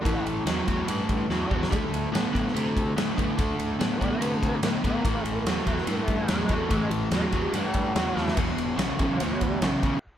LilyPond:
<<
  \new Staff \with { instrumentName = "Overdriven electric guitar" } { \clef bass \time 4/4 \key a \mixolydian \tempo 4 = 144 <a, e>4 <a, fis>8 <a, fis>8 <a, e>4 <a, fis>8 <a, fis>8 | <d a>4 <d b>8 <d b>8 <d a>4 <d b>8 <d b>8 | <d a>4 <d b>8 <d b>8 <d a>4 <d b>8 <d b>8 | <a, e>4 <a, fis>8 <a, fis>8 <a, e>4 <a, fis>8 <a, fis>8 |
<a, e>4 <a, fis>8 <a, fis>8 <a, e>4 <a, fis>8 <a, fis>8 | <e, b,>4 <e, cis>8 <e, cis>8 <e, b,>4 <e, cis>8 <e, cis>8 | }
  \new Staff \with { instrumentName = "Fingered electric bass" } { \clef bass \time 4/4 \key a \mixolydian a,,8 a,,8 e,8 e,8 g,8 g,8 e,8 e,8 | d,8 d,8 a,8 a,8 c8 c8 a,8 a,8 | d,8 d,8 a,8 a,8 c8 c8 a,8 a,8 | a,,8 a,,8 e,8 e,8 g,8 g,8 e,8 e,8 |
a,,8 a,,8 e,8 e,8 g,8 g,8 e,8 e,8 | e,,8 e,,8 b,,8 b,,8 d,8 d,8 b,,8 b,,8 | }
  \new DrumStaff \with { instrumentName = "Drums" } \drummode { \time 4/4 <bd cymr>8 cymr8 <cymr sn>8 <bd cymr>8 cymr8 <bd cymr>8 sn8 bd16 sn16 | <bd cymr>8 cymr8 <cymr sn>8 <bd cymr>16 sn16 cymr8 <bd cymr>8 <cymr sn>8 <bd cymr>8 | <bd cymr>8 cymr8 <cymr sn>8 <bd cymr>8 cymr8 <bd cymr>8 <cymr sn>8 <bd cymr>8 | <bd cymr>8 cymr8 <cymr sn>16 sn16 <bd cymr>16 sn16 cymr8 <bd cymr>8 <cymr sn>8 <bd cymr>8 |
<bd cymr>8 cymr8 <cymr sn>8 <bd cymr>8 cymr8 <bd cymr>8 <cymr sn>8 sn16 sn16 | <cymc bd cymr>8 cymr8 <cymr sn>8 <bd cymr>8 cymr8 <bd cymr>8 <cymr sn>8 <bd cymr>8 | }
>>